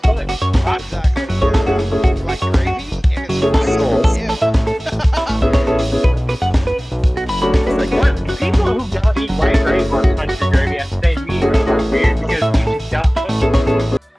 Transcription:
<<
  \new Staff \with { instrumentName = "Clean electric guitar" } { \time 4/4 \key fis \minor \tempo 4 = 120 fis'16 r16 fis'16 cis''16 r16 fis'16 r8. cis'16 fis16 cis''16 a'16 fis'16 r8 | fis'16 r16 fis'16 cis''16 r16 fis'16 r8. cis'16 fis16 cis''16 a'16 fis'16 r8 | a'16 r16 a'16 e''16 r16 a'16 r8. e'16 a16 e''16 cis''16 a'16 r8 | b'16 r16 b'16 fis''16 r16 b'16 r8. fis'16 b''16 b''16 a'16 b'16 r16 b16 |
fis'16 r16 fis'16 cis''16 r16 fis'16 r8. cis'16 fis16 fis'16 a'16 fis'16 r8 | fis'16 r16 fis'16 cis''16 r16 fis'16 r8. cis'16 fis16 fis'16 a'16 fis'16 r8 | a'16 r16 a'16 e''16 r16 a'16 r8. e'16 a16 a'16 cis''16 a'16 r8 | }
  \new Staff \with { instrumentName = "Grand piano" } { \time 4/4 \key fis \minor r2 r8. <a cis' e' gis'>8 <a cis' e' gis'>16 r16 <a cis' e' gis'>16 | r2 r8. <a cis' e' gis'>8 <a cis' e' gis'>16 r16 <b cis' e' gis'>16 | r2 r8. <b cis' e' gis'>8 <b cis' e' gis'>16 r16 <b cis' e' gis'>16 | r2 r8. <a cis' d' fis'>8 <a cis' d' fis'>16 r16 <a cis' d' fis'>16 |
r2 r8. <a cis' e' gis'>8 <a cis' e' gis'>16 r16 <a cis' e' gis'>16 | r2 r8. <a cis' e' gis'>8 <a cis' e' gis'>16 r16 <b cis' e' gis'>16 | r2 r8. <b cis' e' gis'>8 <b cis' e' gis'>16 r16 <b cis' e' gis'>16 | }
  \new Staff \with { instrumentName = "Analog synth bass" } { \clef bass \time 4/4 \key fis \minor fis,,8 r16 fis,8 r16 fis,,16 fis,,16 r8 fis,,8 r16 fis,,8 r16 | fis,,8 r16 fis,8 r16 fis,,16 fis,,16 r8 fis,,8 r16 a,,8 r16 | a,,8 r16 a,8 r16 a,,16 a,,16 r8 a,,8 r16 a,,8 r16 | b,,8 r16 fis,,8 r16 b,,16 b,,8. fis,,8 r16 fis,,8 r16 |
fis,,8 r16 fis,8 r16 fis,,16 fis,,16 r8 fis,,8 r16 fis,,8 r16 | fis,,8 r16 fis,8 r16 fis,,16 fis,,16 r8 fis,,8 r16 a,,8 r16 | a,,8 r16 a,8 r16 a,,16 a,,16 r8 a,,8 r16 a,,8 r16 | }
  \new DrumStaff \with { instrumentName = "Drums" } \drummode { \time 4/4 <hh bd>16 hh16 <hho ss>16 hh16 <hh bd sn>16 hh16 hho16 hh16 <hh bd>16 <hh ss sn>16 hho16 <hh bd>16 <hh bd sn>16 hh16 <hho ss>8 | <hh bd>16 hh16 <hho ss>16 hh16 <hh bd sn>16 hh16 hho16 hh16 <hh bd>16 hh16 hho16 hh16 <hh bd sn>16 hh16 <hho ss>8 | <hh bd>16 hh16 <hho ss>16 hh16 <hh bd sn>16 hh16 hho16 hh16 <hh bd>16 <hh ss sn>16 hho16 <hh bd>16 <hh bd sn>16 hh16 <hho ss>8 | bd16 hh16 <hho ss>16 hh16 <hh bd sn>16 hh16 hho16 hh16 <hh bd>16 hh16 hho16 hh16 <hh bd sn>16 hh16 <hho ss>8 |
<hh bd>16 hh16 <hho ss>16 hh16 <hh bd sn>16 hh16 hho16 hh16 <hh bd>16 <hh ss sn>16 hho16 <hh bd>16 <hh bd sn>16 hh16 <hho ss>8 | <hh bd>16 hh16 <hho ss>16 hh16 <hh bd sn>16 hh16 hho16 hh16 <hh bd>16 hh16 hho16 hh16 <hh bd sn>16 hh16 <hho ss>8 | <hh bd>16 hh16 <hho ss>16 hh16 <hh bd sn>16 hh16 hho16 hh16 <hh bd>16 <hh ss sn>16 hho16 <hh bd>16 <hh bd sn>16 hh16 <hho ss>8 | }
>>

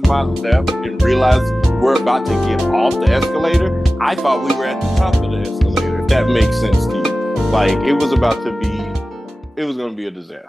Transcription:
<<
  \new Staff \with { instrumentName = "Flugelhorn" } { \time 4/4 \key f \major \tempo 4 = 94 r4 a'8 c''4 bes'8 a'8 g'8 | f'8 a'16 c''4. r4. r16 | r4 a'8 c''4 bes'16 c''8. bes'8~ | bes'2.~ bes'8 r8 | }
  \new Staff \with { instrumentName = "Clean electric guitar" } { \time 4/4 \key f \major r1 | r2 r8 <e' c''>16 <c' a'>16 g'16 <a f'>8. | r1 | r4. r16 <a f'>16 <bes g'>16 <c' a'>4. r16 | }
  \new Staff \with { instrumentName = "Tine electric piano" } { \time 4/4 \key f \major << { r1 | r2 r8. <g'' c'''>16 <e'' a''>16 <d'' g''>8 <c'' f''>16~ | <c'' f''>16 r2. r8. | r1 | } \\ { <g c' e' f' a'>4. r4 <g c' e' f' a''>8 r8 <g c' e' f' a'>8 | <g c' f' c'' e''>4. r2 r8 | <g bes d' f' a'>4. r4 <g bes d' f' a'>8 r8 <g bes d' f' a'>8 | <g bes d' f' a''>4. r4 <g bes d' f' a''>8 r8 <g bes d' f' a'>8 | } >> }
  \new Staff \with { instrumentName = "Fingered electric bass" } { \clef bass \time 4/4 \key f \major f,,8 r16 e,,16 r8 g,,8 a,,8 a,,16 r8. fis,,8~ | fis,,16 r8 g,,16 r8 f,,8 r4. fis,,8 | g,,8 r16 f,,8. a,,8 bes,,8 bes,,16 r8. aes,,8~ | aes,,16 r8 a,,16 r8 g,,8 r4. fis,,8 | }
  \new DrumStaff \with { instrumentName = "Drums" } \drummode { \time 4/4 <hh bd>8 hh16 bd16 <hh ss>8 <hh bd>8 <hh bd>8 <hh bd>8 <hh ss>8 hho16 <hh ss>16 | hh8 hh16 bd16 <hh ss>8 <hh bd>8 <hh bd>8 hh8 <hh ss>8 hho16 <hh bd>16 | <hh bd>8 hh16 bd16 <hh ss>8 <hh bd>8 <hh bd>8 <hh bd>16 ss16 <hh ss>8 hho16 ss16 | hh8 hh16 bd16 <hh ss>8 <hh bd>8 <hh bd>8 hh16 bd16 r8 sn16 sn16 | }
>>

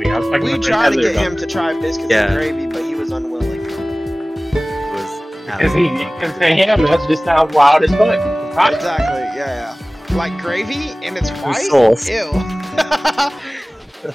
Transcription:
<<
  \new Staff \with { instrumentName = "Resonator guitar played with a steel bar" } { \time 12/8 \key d \major \tempo 4. = 54 cis''2 r1 | a'4. c''4. c''4. d''4 e''8 | fis''4 r1 r4 | }
  \new Staff \with { instrumentName = "Steel-string acoustic guitar" } { \time 12/8 \key d \major << { e'4. g'8 e'4 e'4. g'8 e'4 | d'4. fis'8 d'4 d'4. fis'8 d'4 | d'4. fis'8 d'4 d'4. fis'8 d'4 | } \\ { a,4 r8 e4 r8 a,4 r8 e4 r8 | d4 r8 fis4 r8 d4 r8 fis4 r8 | d4 r8 fis4 r8 d4 r8 fis4 r8 | } >> }
  \new DrumStaff \with { instrumentName = "Drums" } \drummode { \time 12/8 bd4. bd4. bd4. bd4. | bd4. bd4. bd4. bd4. | bd4. bd4. bd4. bd4. | }
>>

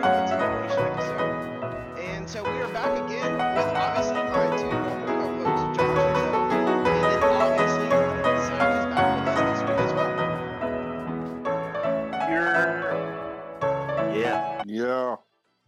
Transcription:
<<
  \new Staff \with { instrumentName = "Grand piano" } { \time 3/4 \key e \major \tempo 4 = 163 <cis'' fis''>8. e''16 <b' dis''>8. cis''16 <fis' b'>8 <b' dis''>8 | <b' dis''>4 <b' e''>4 r4 | <gis' b'>4 <a' cis''>4 <b' dis''>8 <dis'' fis''>8 | <b' e''>8 <dis'' fis''>8 <b' e''>8 <b' dis''>8 <a' cis''>8 <gis' b'>8 |
<dis' fis'>4 <e' gis'>4 <fis' a'>4 | <fis' b'>8 <a' cis''>8 <fis' b'>8 <fis' a'>8 <e' gis'>8 <dis' fis'>8 | <gis' b'>8 <b' dis''>8 <a' cis''>8 <cis'' e''>8 <b' dis''>4 | <gis' cis''>4 <b' dis''>4 <cis'' eis''>4 |
<cis'' fis''>8. e''16 <b' dis''>8. cis''16 <fis' b'>8 <b' dis''>8 | <b' dis''>4 <b' e''>4 r4 | \key a \major <a' cis''>8. d''16 <cis'' e''>8. fis''16 <e'' gis''>8. fis''16 | <b' e''>8. cis''16 <b' d''>4. r8 |
<a' cis''>8. d''16 <cis'' e''>8. fis''16 <e'' gis''>8. fis''16 | }
  \new Staff \with { instrumentName = "Grand piano" } { \clef bass \time 3/4 \key e \major <fis, fis a cis'>4 <a, fis a cis'>4 <b, dis fis b>4 | <e gis b>4 b,4 e,4 | <e,, e,>4 <gis b>4 <e gis b>4 | <gis,, gis,>4 <gis b>4 <e gis b>4 |
<b,, b,>4 <fis b>4 <dis fis b>4 | <dis,, dis,>4 <fis b>4 <fis b>4 | <e,, e,>4 <gis b>4 <e gis b>4 | <eis,, eis,>4 <gis b>4 <gis b>4 |
<fis,, fis, fis a cis'>4 <a,, a, fis a cis'>4 <b,, b, dis fis b>4 | <e,, e,>4 <gis b>4 <e gis b>4 | \key a \major a,,4 <e a cis'>2 | a,,4 <e gis e'>2 |
cis,4 <e a e'>2 | }
>>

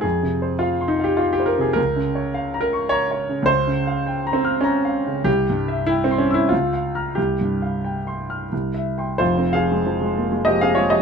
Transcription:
\new Staff \with { instrumentName = "Grand piano" } { \time 3/4 \key f \minor \tempo 4 = 100 << { \tuplet 3/2 { f,8 c8 c''8 f''8 c'''8 f''8 c'''8 c''8 c8 } | \tuplet 3/2 { des,8 des8 des''8 f''8 bes''8 des'''8 bes''8 des''8 des8 } | \tuplet 3/2 { des,8 des8 f''8 g''8 bes''8 f'''8 bes''8 f''8 des8 } | \tuplet 3/2 { c,8 g,8 e''8 g''8 c'''8 e'''8 des,8 f''8 <bes'' f'''>8 } |
\tuplet 3/2 { c,8 g,8 f''8 g''8 c'''8 f'''8 c,8 e''8 <g'' c'''>8 } | <f,, f,>16 c'16 f16 aes16 f16 aes16 bes16 aes16 f16 c'16 aes16 f16 | } \\ { aes'4 f'8 ees'16 g'16 f'16 g'16 bes'16 aes'16 | bes'4. bes'8 des''4 | c''4. c'8 des'4 | g'4 e'16 c'16 des'16 e'16 f'4 |
g'2 r4 | <f' c''>8 <aes' f''>4. <g' ees''>16 <aes' f''>16 <f' des''>16 <g' ees''>16 | } >> }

